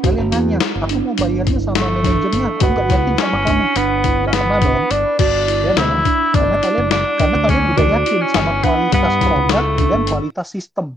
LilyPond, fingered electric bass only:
\new Staff \with { instrumentName = "Fingered electric bass" } { \clef bass \time 9/8 \key g \lydian \tempo 4. = 70 g,,16 g,,16 e,8 r16 g,,8 r16 g,,2 g,,16 r16 | g,,16 g,,16 cis,8 r16 g,,8 r16 g,,2 g,,16 r16 | g,,4 d,8 r8 g,,8 r16 fis,,8 r8 d,8. | d,8 r8 g,,8 r8 g,8. cis,4 g,,8 r16 | }